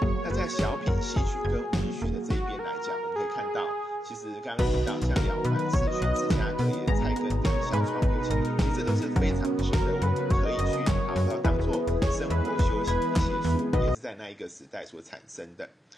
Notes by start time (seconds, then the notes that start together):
Already playing: C#5
0.02 F#1 F#3 A#3 F#4 G#4, kick
0.30 F#1 A#3 C#5
0.59 F#1 G#4, snare
0.87 F#2 A#4 F#5, kick
1.16 F#1 G#4, kick
1.45 F#1 G#6
1.73 F#1 F#3, snare
2.02 E1 A#3
2.30 F#4, kick, snare
2.59 A#4
3.16 G#4
4.59 B1 D#3 F#3 B3 D#4 F#4 B4, kick, closed hi-hat, crash
4.73 B1
4.87 B3, closed hi-hat
5.02 B1, closed hi-hat
5.16 B1 F#4 A#4, kick, snare, closed hi-hat
5.45 B2 B4 D#5, closed hi-hat
5.59 closed hi-hat
5.73 B1 C#5, kick, closed hi-hat
5.87 D#5
6.02 B1 F#6, closed hi-hat
6.16 closed hi-hat
6.30 B1 D#3 B4, kick, snare, closed hi-hat
6.59 B2 B3, open hi-hat
6.73 closed hi-hat
6.87 G#1 B2 G#3 B3 D#4 G#4 A#5, kick, closed hi-hat
7.02 G#1
7.16 B3, closed hi-hat
7.30 G#1, closed hi-hat
7.45 G#1 A#4 C#5, kick, snare, closed hi-hat
7.73 G#2 B4 G#5, closed hi-hat
7.80 A#4
7.88 B4, closed hi-hat
8.02 G#1, kick, closed hi-hat
8.30 G#1 A#4 A#6, closed hi-hat
8.45 closed hi-hat
8.59 G#1 G#3 A#4, kick, snare, closed hi-hat
8.87 G#2 B3, open hi-hat
9.02 closed hi-hat
9.16 F#1 C#3 F#3 C#4 F#4 A#4, kick, closed hi-hat
9.30 F#1
9.45 C#4, closed hi-hat
9.59 F#1, closed hi-hat
9.73 F#1 A#4, kick, snare, closed hi-hat
10.02 F#2 B4 F#5, closed hi-hat
10.16 closed hi-hat
10.30 F#1 C#5, kick, closed hi-hat
10.45 D#5
10.59 F#1 A#6, closed hi-hat
10.73 closed hi-hat
10.87 F#1 F#3 C#5, kick, snare, clap, closed hi-hat
11.16 F#2 C#4, open hi-hat
11.30 closed hi-hat
11.44 E1 E3 G#3 B3 E4 G#4 B4, kick, closed hi-hat
11.59 E1
11.73 B3, closed hi-hat
11.87 E1, closed hi-hat
12.02 E1 G#4 C#5, kick, snare, closed hi-hat
12.30 E2 B4 E5, closed hi-hat
12.45 closed hi-hat
12.59 E1, kick, closed hi-hat
12.87 E1 B4 G#6, closed hi-hat
13.02 closed hi-hat
13.16 E1 E3 B4, kick, snare, clap, closed hi-hat
13.44 E2 B3, open hi-hat
13.59 closed hi-hat
13.73 B1 D#3 F#3 D#4 F#4 B4 D#5, kick, closed hi-hat
13.87 B1